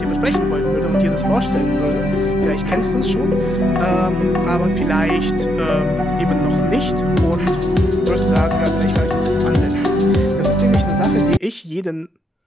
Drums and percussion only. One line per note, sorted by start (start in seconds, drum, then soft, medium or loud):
0.34 low woodblock medium
2.72 low woodblock medium
3.76 low woodblock medium
4.35 low woodblock soft
5.09 low woodblock medium
7.17 kick medium
7.17 shaker soft
7.32 shaker soft
7.47 low woodblock medium
7.47 shaker medium
7.62 shaker soft
7.77 kick medium
7.77 shaker soft
7.92 shaker soft
8.06 shaker medium
8.21 shaker soft
8.36 kick medium
8.36 shaker soft
8.51 low woodblock medium
8.51 shaker soft
8.66 shaker medium
8.81 shaker soft
8.96 kick medium
8.96 shaker soft
9.11 low woodblock medium
9.11 shaker soft
9.25 shaker medium
9.40 shaker soft
9.55 kick medium
9.55 shaker soft
9.70 shaker soft
9.85 low woodblock medium
9.85 shaker medium
10.00 shaker soft
10.14 kick medium
10.14 shaker soft
10.29 shaker soft
10.44 shaker medium
10.59 shaker soft
10.74 kick loud
10.74 shaker soft
10.89 shaker soft
11.04 shaker medium
11.19 shaker soft
11.33 kick loud
11.33 shaker soft